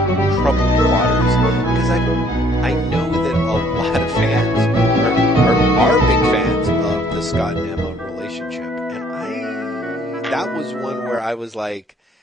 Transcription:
Already playing: E5
0.06 F#2 F#3 F#4 F#5
0.10 F#4
0.16 G1 G2 G3 G4 G5
0.37 B1 B2 A3 D#4 B4 D#5 B5
0.58 B3 D#4 D#5 A5 D#6
0.77 D#3 A4 E5 E6
0.99 B1 B2 D#5 F#5 D#6
1.20 B3 D#4 B4 A5 B5
1.42 D#3 A4 C#5 C#6
1.63 B1 B2 G#3 B3 E4 B4 G#5 B5
1.85 B3 E4 G#5
2.06 E3 G#4
2.27 B1 B2 B3 D#4 F#5
2.48 B3 D#4 F#5
2.69 D#3 B4
2.91 E1 E2 E3 B3 E4 G#4 B4 E5 G#5
3.11 E1 E2 B3 E4 B4 E5 B5
3.33 E1 E2 B3 E4 C#5 E5 C#6
3.52 E1 E2 E3 B3 E4 B4 D#5 E5 B5
3.74 E1 E2 B3 E4 E5
3.84 A4 A5
3.92 E1 E2 B3 E4 G#4 E5 G#5
4.13 A1 A2 E3 C#4 E4 A4 C#5 E5 A5
4.33 A1 A2 C#4 E4 F#4 E5 F#5
4.53 A1 A2 C#4 E4 G#4 E5 G#5
4.73 A#1 A#2 E3 C#4 E4 G4 C#5 E5 G5
4.94 A#1 A#2 C#4 E4 E5
5.05 F#4 F#5
5.15 A#1 A#2 C#4 E4 G4 E5 G5
5.35 B1 B2 D#3 A3 B3 D#4 F#4 A4 D#5 F#5
5.56 B1 B2 B3 A4 D#5
5.78 B1 B2 B3 A4 B4 D#5 B5
5.99 B1 B2 D#3 A3 B3 D#4 A4 D#5 A5
6.21 B1 B2 B3 F#4 A4 D#5 F#5
6.43 B1 B2 B3 D#4 A4 D#5
6.65 E1 E2 E3 G#3 B3 E4 G#4 E5
6.88 E1 E2 B3 G#4 E5
7.11 E1 E2 B3 G#4 E5
7.33 E1 E2 F#3 B3 G#4 E5
7.55 E1 E2 E3 B3 G#4 E5
7.77 E1 E2 D#3 B3 G#4 E5
7.98 E3 B3 G4 E5
8.19 B4
8.41 C5
8.61 B4
8.93 A4
9.02 G4
9.22 A2 C4 A4
9.43 F#4
9.63 G4
9.82 A#2 C#4 F#4
10.14 E4
10.24 G4
10.43 B2 A3 B4 D#5
10.74 E5
10.84 D#5
11.07 B4

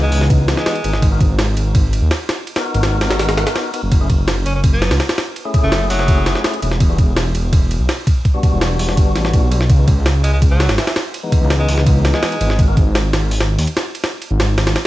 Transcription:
Already playing: C#2 E3 G#3 B3 D#4
0.03 G#3
0.12 C#2, open hi-hat
0.21 snare
0.30 kick, ride
0.48 snare, ride
0.57 G#3, snare
0.66 snare, ride
0.75 ride
0.84 G#1 E3 G#3 B3 D#4, ride
0.93 snare
1.02 kick, ride
1.11 B3 D#4 F#4 A#4
1.20 kick, ride
1.29 G#1
1.39 snare, ride
1.57 G#1, ride
1.75 kick, ride
1.93 ride
2.02 D#2
2.11 snare, ride
2.29 snare, ride
2.47 ride
2.56 B3 D#4 F#4 A#4, snare, ride
2.74 G#1, ride
2.83 snare, ride
3.01 G#1, snare, ride
3.10 snare, ride
3.19 snare, ride
3.29 snare, ride
3.37 snare, ride
3.47 snare, ride
3.56 snare, ride
3.74 B3 D#4 F#4 A#4, ride
3.83 F#1
3.92 kick, ride
4.01 A3 C#4 E4 G#4
4.10 kick, ride
4.19 F#1
4.28 snare, ride
4.46 F#1 C#4, ride
4.55 C#4
4.64 kick, ride
4.73 B3
4.82 snare, ride
4.91 C#2, snare, ride
5.00 snare, ride
5.09 snare, ride
5.18 snare, ride
5.36 ride
5.45 A3 C#4 E4 G#4
5.54 kick, ride
5.63 F#1 A3
5.72 snare, ride
5.90 F#1 F#3, open hi-hat
5.99 snare
6.08 kick, ride
6.26 snare, ride
6.35 snare
6.44 snare, ride
6.54 ride
6.62 E1 A3 C#4 E4 G#4, ride
6.71 snare
6.80 kick, ride
6.90 G3 B3 D4 F#4
6.98 kick, ride
7.07 E1
7.16 snare, ride
7.34 E1, ride
7.53 kick, ride
7.71 ride
7.80 B1
7.89 snare, ride
8.07 kick, ride
8.25 kick, ride
8.34 G3 B3 D4 F#4
8.43 kick, ride
8.52 E1
8.61 snare, ride
8.79 E1, open hi-hat
8.89 snare
8.97 G1, kick, ride
9.15 A1, snare, ride
9.25 snare
9.33 kick, ride
9.43 B1
9.52 G3 B3 D4 F#4, ride
9.61 snare
9.70 C#2, kick, ride
9.79 E3 G#3 B3 D#4
9.88 kick, ride
9.97 C#2
10.06 snare, ride
10.24 C#2 G#3, ride
10.33 G#3
10.42 kick, ride
10.51 F#3
10.60 snare, ride
10.69 G#1, snare, ride
10.78 E3, snare, ride
10.87 E3, snare, ride
10.96 snare, ride
11.14 ride
11.23 E3 G#3 B3 D#4
11.32 kick, ride
11.41 C#2
11.50 snare, ride
11.59 G#3
11.69 C#2, open hi-hat
11.78 snare
11.87 kick, ride
12.05 snare, ride
12.14 G#3, snare
12.23 snare, ride
12.32 ride
12.41 G#1 E3 G#3 B3 D#4, ride
12.50 snare
12.59 kick, ride
12.68 B3 D#4 F#4 A#4
12.77 kick, ride
12.86 G#1
12.95 snare, ride
13.13 G#1, snare, ride
13.31 open hi-hat
13.41 snare, ride
13.58 D#2, open hi-hat
13.67 ride
13.77 snare, ride
13.95 ride
14.04 snare, ride
14.22 ride
14.31 G#1
14.40 snare, ride
14.58 G#1, snare, ride
14.67 snare, ride
14.76 snare, ride

